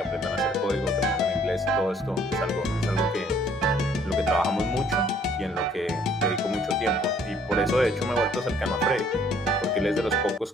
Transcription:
<<
  \new Staff \with { instrumentName = "Steel-string acoustic guitar" } { \time 4/4 \key d \major \tempo 4 = 185 e''8 d''8 c''8 b'8 c''8 d''8 fis''8 e''8~ | e''2 r8 g'8 a'8 c''8 | cis''8 d''8 b'8 gis'8 a'8 cis''8 b'8 cis''8 | d''8 e''8 fis''8 g''8 fis''8 g''8 b''8 g''8 |
fis''8 r4. a''8 g''8 fis''8 e''8 | fis''8 g''8 e''8 ees''8 d''4. cis''8 | b'8 cis''8 d''8 ees''8 d''8 b'8 cis''8 a'8 | b'8 cis''8 d''8 ees''8 d''8 g'8 b'8 d''8 | }
  \new Staff \with { instrumentName = "Mandolin" } { \time 4/4 \key d \major r4 <c' e' c'' g''>8 r4. <c' e' c'' g''>8 r8 | r4 <c' e' c'' g''>8 r4. <c' e' c'' g''>8 r8 | r4 <a e' cis'' a''>8 r4. <a e' cis'' a''>8 r8 | r4 <a fis' d'' fis''>8 r4. <a fis' d'' fis''>8 r8 |
r4 <a fis' d'' fis''>8 r4. <a fis' d'' fis''>8 r8 | r4 <a fis' d'' fis''>8 r4. <a fis' d'' fis''>8 r8 | r4 <b g' d'' a''>8 r4. <b g' d'' a''>8 r8 | r4 <b g' d'' a''>8 r4. <b g' d'' a''>8 r8 | }
  \new Staff \with { instrumentName = "Upright bass" } { \clef bass \time 4/4 \key d \major g,,2 c,2 | g,,2 c,4 b,,4 | a,,2 b,,4 cis,4 | d,2 a,,2 |
d,2 a,,2 | d,2 b,,4 a,,4 | g,,2 d,2 | g,,2 d,2 | }
>>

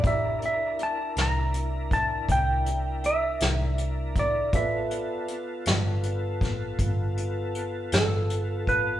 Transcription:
<<
  \new Staff \with { instrumentName = "Electric slide guitar" } { \time 12/8 \key c \major \tempo 4. = 53 e''8 e''8 a''8 bes''4 a''8 g''4 e''4. d''8 | e''4 r2. r8 a'4 b'8 | }
  \new Staff \with { instrumentName = "Upright piano" } { \time 12/8 \key c \major <e' g' bes' d''>1. | <f' a' b' d''>1. | }
  \new Staff \with { instrumentName = "Tonewheel organ" } { \time 12/8 \key c \major <d' e' bes'>1. | <b f' a'>1. | }
  \new Staff \with { instrumentName = "Fingered electric bass" } { \clef bass \time 12/8 \key c \major c,4. c,4. c,4. c,4. | g,,4. g,,4. g,,4. g,,4. | }
  \new DrumStaff \with { instrumentName = "Drums" } \drummode { \time 12/8 <hh bd>8 hh8 hh8 <hh sn>8 hh8 <hh bd>8 <hh bd>8 hh8 hh8 <hh sn>8 hh8 <hh bd>8 | <hh bd>8 hh8 hh8 <hh sn>8 hh8 <hh bd sn>8 <hh bd>8 hh8 hh8 <hh sn>8 hh8 <hh bd>8 | }
>>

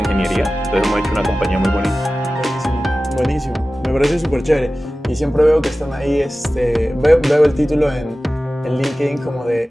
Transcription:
<<
  \new Staff \with { instrumentName = "Harp" } { \time 4/4 \key f \minor \tempo 4 = 150 f''4 aes''8. bes''16 c'''8 bes''8 aes''8 r8 | f''4 aes''8. bes''16 c'''8 aes''8 g''8 r8 | r1 | r1 |
r1 | r1 | }
  \new Staff \with { instrumentName = "String section" } { \time 4/4 \key f \minor << { <f' c''>1~ | <f' c''>1 | r1 | r1 |
r1 | r1 | } \\ { <aes c'>1 | <g c'>1 | r1 | r1 |
r1 | r1 | } >> }
  \new Staff \with { instrumentName = "Grand piano" } { \clef bass \time 4/4 \key f \minor c8 c8 c'8 f4 c8 f8 c'8 | c8 c8 c'8 f4 c8 f8 c'8 | c8 c8 c'8 f4 c8 f8 c'8 | des8 des8 bes8 f4 des8 f8 bes8 |
c8 c8 c'8 f4 c8 f8 c'8 | c8 c8 c'8 f4 c8 f8 c'8 | }
  \new Staff \with { instrumentName = "808-style bass" } { \clef bass \time 4/4 \key f \minor f,,8 ees,,16 f,,4.~ f,,16 f,,8 f,,8 aes,,8 | c,8 c2 c,8 c,8. ees,16 | f,,8 c,16 c,8. f,,4 f,,4. | r8 bes,,2. r8 |
f,,8 ees,,16 f,,8. f,,8 r8 f,,4. | r8 c2. r8 | }
  \new DrumStaff \with { instrumentName = "Drums" } \drummode { \time 4/4 <hh bd>8 <hh hho>16 <hh bd>16 hh8 hh8 <hh sn>8 <hh bd>16 hh16 <hh bd>8 <hh bd>8 | <hh bd>8 <hho bd>8 hh8 hh8 <hh sn>8 <hh bd>8 \tuplet 3/2 { bd16 r16 r16 hh16 hh16 hh16 } | bd8. bd16 r8 bd8 sn8 bd8 r4 | r8 bd8 r4 sn4 r4 |
bd8. bd16 r8 bd8 sn8 bd8 r4 | r8 bd8 r4 sn4 r4 | }
>>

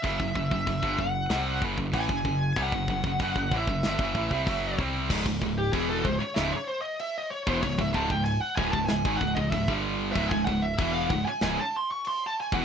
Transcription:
<<
  \new Staff \with { instrumentName = "Lead electric guitar" } { \time 4/4 \key cis \minor \tempo 4 = 95 e''4. fis''4 r8 gis''4 | fis''4. e''2 r8 | r8. g'16 gis'16 a'16 bis'16 cis''16 e''16 cis''16 bis'16 dis''16 e''16 dis''16 cis''16 bis'16 | cis''16 e''16 a''16 g''16 gis''16 fis''16 gis''16 a''16 gis''8 fis''16 dis''16 e''8 r8 |
e''16 gis''16 fis''16 e''16 e''16 eis''16 fis''16 gis''16 gis''16 a''16 bis''16 cis'''16 bis''16 a''16 gis''16 fis''16 | }
  \new Staff \with { instrumentName = "Distorted electric guitar" } { \clef bass \time 4/4 \key cis \minor <fis, cis>16 <fis, cis>16 <fis, cis>16 <fis, cis>16 <fis, cis>16 <g, d>16 <fis, cis>8 <bis, g bis>8 <fis, cis>16 <fis, cis>16 <a, e>16 <fis, cis>16 <fis, cis>8 | <bis, g>16 <fis, cis>16 <fis, cis>16 <fis, cis>16 <fis, cis>16 <fis, cis>16 <a, e>16 <fis, cis>16 <g, d>16 <fis, cis>16 <a, e>16 <bis, g>16 <fis, cis fis>8 <bis, g bis>8 | <cis, gis,>16 <cis, gis,>16 <cis, gis,>8 <e, b, e>8 <cis, gis,>16 r16 <cis, gis,>16 r4. <e, b,>16 | <cis, gis,>16 <cis, gis,>16 <cis, gis,>16 <cis, gis,>8 r16 <d, a,>16 <cis, gis,>16 <cis, gis,>16 <gis, dis>16 <cis, gis,>16 <cis, gis,>16 <cis, gis,>16 <g, d g>8. |
<cis, gis,>16 <cis, gis,>16 <cis, gis,>8 <e, b, e>8 <cis, gis,>16 r16 <cis, gis,>16 r4. <e, b,>16 | }
  \new Staff \with { instrumentName = "Distorted electric guitar" } { \clef bass \time 4/4 \key cis \minor <fis, cis>16 <fis, cis>16 <fis, cis>16 <fis, cis>16 <fis, cis>16 <g, d>16 <fis, cis>8 <bis, g bis>8 <fis, cis>16 <fis, cis>16 <a, e>16 <fis, cis>16 <fis, cis>8 | <bis, g>16 <fis, cis>16 <fis, cis>16 <fis, cis>16 <fis, cis>16 <fis, cis>16 <a, e>16 <fis, cis>16 <g, d>16 <fis, cis>16 <a, e>16 <bis, g>16 <fis, cis fis>8 <bis, g bis>8 | <cis, gis,>16 <cis, gis,>16 <cis, gis,>8 <e, b, e>8 <cis, gis,>16 r16 <cis, gis,>16 r4. <e, b,>16 | <cis, gis,>16 <cis, gis,>16 <cis, gis,>16 <cis, gis,>8 r16 <d, a,>16 <cis, gis,>16 <cis, gis,>16 <gis, dis>16 <cis, gis,>16 <cis, gis,>16 <cis, gis,>16 <g, d g>8. |
<cis, gis,>16 <cis, gis,>16 <cis, gis,>8 <e, b, e>8 <cis, gis,>16 r16 <cis, gis,>16 r4. <e, b,>16 | }
  \new Staff \with { instrumentName = "Overdriven electric guitar" } { \clef bass \time 4/4 \key cis \minor r1 | r1 | <cis, gis,>16 <cis, gis,>16 <cis, gis,>8 <e, b, e>8 <cis, gis,>16 r16 <cis, gis,>16 r4. <e, b,>16 | <cis, gis,>16 <cis, gis,>16 <cis, gis,>16 <cis, gis,>8 r16 <d, a,>16 <cis, gis,>16 <cis, gis,>16 <gis, dis>16 <cis, gis,>16 <cis, gis,>16 <cis, gis,>16 <g, d g>8. |
<cis, gis,>16 <cis, gis,>16 <cis, gis,>8 <e, b, e>8 <cis, gis,>16 r16 <cis, gis,>16 r4. <e, b,>16 | }
  \new Staff \with { instrumentName = "Picked electric bass" } { \clef bass \time 4/4 \key cis \minor fis,,16 fis,,16 fis,,16 fis,,16 fis,,16 g,,16 fis,,8 bis,,8 fis,,16 fis,,16 a,,16 fis,,16 fis,,8 | bis,,16 fis,,16 fis,,16 fis,,16 fis,,16 fis,,16 a,,16 fis,,16 g,,16 fis,,16 a,,16 bis,,16 fis,,8 bis,,8 | cis,,16 cis,,16 cis,,8 e,,8 cis,,16 r16 cis,,16 r4. e,,16 | cis,,16 cis,,16 cis,,16 cis,,8 r16 d,,16 cis,,16 cis,,16 gis,,16 cis,,16 cis,,16 cis,,16 g,,8. |
cis,,16 cis,,16 cis,,8 e,,8 cis,,16 r16 cis,,16 r4. e,,16 | }
  \new DrumStaff \with { instrumentName = "Drums" } \drummode { \time 4/4 <hho bd>16 bd16 bd16 bd16 <hho bd>16 bd16 bd8 <hho sn>8 bd16 bd16 <hho bd>16 bd16 bd8 | <hho bd>16 bd16 bd16 bd16 <hho bd>16 bd16 bd16 bd16 <hho sn>16 bd16 bd16 bd16 <hho bd>8 bd8 | <cymc bd>16 bd16 bd8 <cymc bd>8 bd8 <cymc sn>4 cymc8. bd16 | <cymc bd>16 bd16 bd16 bd16 cymc8 bd16 bd16 <cymc sn>16 bd16 bd16 bd16 <cymc bd>16 bd8. |
<cymc bd>16 bd16 bd8 <cymc bd>8 bd8 <cymc sn>4 cymc8. bd16 | }
>>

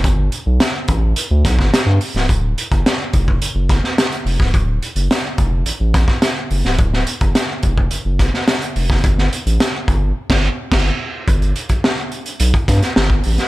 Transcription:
<<
  \new Staff \with { instrumentName = "Sub bass" } { \clef bass \time 4/4 \key g \major \tempo 4 = 107 g,,8 r16 b,,16 r8 a,,8 r16 d,16 b,,16 g,,16 r16 g,16 r16 cis,,16 | d,,8 r16 fis,,16 r8 f,,8 fis,,16 fis,,8 r8. f,,16 cis,,16 | d,,8 r16 fis,,16 r8 f,,8 a,,16 a,,8 r8. fis,,16 cis,,16 | d,,8 r16 fis,,16 r8 f,,8 fis,,16 fis,,8 r8. f,,16 fis,,16 |
g,,8 r16 a,,16 r8 g,,8 r16 g,,8 r16 g,,8 r8 | g,,8 r16 b,,16 r4 b,,16 r16 g,16 r16 g,,8 a,,16 r16 | }
  \new DrumStaff \with { instrumentName = "Drums" } \drummode { \time 4/4 <hh bd>8 hh8 <hh sn>8 <hh bd>8 hh8 <hh bd sn>16 <bd sn>16 <hh sn>8 hho16 sn16 | <hh bd>8 hh16 <hh bd>16 <hh sn>8 <hh bd>16 bd16 hh8 <hh bd sn>16 sn16 <hh sn>16 hh16 hho16 <bd sn>16 | <hh bd>8 hh16 hh16 <hh sn>8 <hh bd>8 hh8 <hh bd sn>16 <bd sn>16 <hh sn>8 hho16 sn16 | <hh bd>16 sn16 hh16 <hh bd>16 <hh sn>8 <hh bd>16 bd16 hh8 <hh bd sn>16 sn16 <hh sn>16 hh16 hho16 <bd sn>16 |
<hh bd>16 sn16 hh16 hh16 <hh sn>8 <hh bd>8 r16 <cymc bd sn>8. <cymc bd sn>4 | <hh bd>16 hh16 hh16 <hh bd>16 sn8 hh16 hh16 hh16 <hh bd>16 <hh bd sn>16 <hh sn>16 sn16 bd16 hho16 <hh sn>16 | }
>>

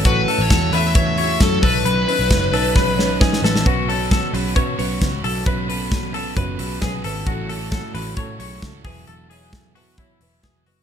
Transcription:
<<
  \new Staff \with { instrumentName = "Lead electric guitar" } { \time 4/4 \key b \mixolydian \tempo 4 = 133 b'8. cis''8. e''4. a'8 b'8~ | b'2. r4 | r1 | r1 |
r1 | r1 | }
  \new Staff \with { instrumentName = "Clean electric guitar" } { \time 4/4 \key b \mixolydian fis'8 a'8 a'8 b'8 cis''8 cis''4 a'8 | b'8 b'4 a'8 b'4 gis'8 a'8 | fis'8 a'8 a'8 b'8 cis''8 cis''4 a'8 | b'8 b'4 a'8 b'4 gis'8 a'8 |
fis'8 a'8 a'8 b'8 cis''8 cis''4 gis'8 | a'8 gis'4 fis'8 e'4 gis'8 fis'8 | }
  \new Staff \with { instrumentName = "Upright piano" } { \time 4/4 \key b \mixolydian << { r1 | r1 | r1 | r1 |
r1 | r4. a''16 b''16 gis''8 fis''8 fis''8 dis''8 | } \\ { <cis' fis' a'>8 <cis' fis' a'>8 <cis' fis' a'>8 <cis' fis' a'>8 <cis' fis' b'>8 <cis' fis' gis'>8 <cis' fis' a'>8 <cis' dis' b'>8~ | <cis' dis' b'>8 <cis' dis' b'>8 <cis' dis' cis''>8 <cis' dis' b'>8 <cis' dis' gis'>8 <cis' dis' cis''>8 <cis' dis' b'>8 <cis' dis' b'>8 | <cis' fis' b'>8 <cis' fis' cis''>8 <cis' fis' cis''>8 <cis' fis' gis'>8 <cis' fis' b'>8 <cis' fis' b'>8 <cis' fis' b'>8 <cis' fis' a'>8 | <cis' fis' b'>8 <cis' fis' a'>8 <cis' fis' a'>8 <cis' fis' a'>8 <cis' fis' b'>8 <cis' fis' gis'>8 <cis' fis' b'>8 <cis' fis' b'>8 |
<cis' fis' a'>8 <cis' fis' a'>8 <cis' fis' a'>8 <cis' fis' a'>8 <cis' fis' a'>8 <cis' fis' gis'>8 <cis' fis' a'>8 <e' fis' b'>8~ | <e' fis' b'>8 <e' fis' cis''>8 <e' fis' a'>8 <e' fis' b'>8 <e' fis' cis''>8 <e' fis' b'>8 <e' fis' b'>8 <e' fis' b'>8 | } >> }
  \new Staff \with { instrumentName = "Overdriven electric guitar" } { \time 4/4 \key b \mixolydian <a e' fis' cis''>8. <e' fis' cis''>8. <a e' fis' cis''>4 <a e' fis' cis''>4 <fis cis' dis' b'>8 | <b, dis fis cis' dis' b'>8. <fis cis' dis' b'>8. <fis cis' dis' b'>4 <fis cis' dis' b'>4 <fis cis' dis' b'>8 | <b cis' fis' b'>8 <b cis' fis' b'>4 <b cis' fis' b'>4 <b cis' fis' b'>8. <cis' fis' b'>8. | <b cis' fis' b'>8 <b cis' fis' b'>4 <b cis' fis' b'>4 <b cis' fis' b'>8. <cis' fis' b'>8. |
<a e' fis' cis''>8 <a e' fis' cis''>4 <a e' fis' cis''>4 <a e' fis' cis''>8. <e' fis' cis''>16 <e fis b fis' b'>8~ | <e fis b fis' b'>8 <fis b fis' b'>4 <fis b fis' b'>4 <e fis b fis' b'>8. <b fis' b'>8. | }
  \new Staff \with { instrumentName = "Picked electric bass" } { \clef bass \time 4/4 \key b \mixolydian a,,8 r16 a,,16 e,8 e,4. fis,8 b,,8 | b,,8 r16 b,,16 fis,,8 b,,2 a,,8 | b,,4~ b,,16 r16 b,,8 b,8 b,,8 cis,8 b,,8 | b,,2 fis,,8 b,,8 b,,8 gis,,8 |
a,,4~ a,,16 r16 a,,8 a,8 b,,8 cis,8 e,,8 | e,,2 b,,8 e,,8 e,,8 fis,,8 | }
  \new DrumStaff \with { instrumentName = "Drums" } \drummode { \time 4/4 <hhp bd cymr>8 hho8 <hhp bd cymr sn>8 hho8 <hhp bd cymr>8 hho8 <hhp bd cymr sn>8 <hho bd>8 | <hhp cymr>8 hho8 <hhp bd cymr sn>8 hho8 <bd sn>8 sn8 <bd sn>16 sn16 sn16 sn16 | <hh bd>8 hho8 <hh bd sn>8 hho8 <hh bd>8 hho8 <hh bd sn>8 hho8 | <hh bd>8 hho8 <hh bd sn>8 hho8 <hh bd>8 hho8 <hh bd sn>8 hho8 |
<hh bd>8 hho8 <hh bd sn>8 hho8 <hh bd>8 hho8 <hh bd sn>8 <hho bd>8 | hh8 hho8 <hh bd sn>8 hho8 <hh bd>8 hho8 <hh bd sn>8 hho8 | }
>>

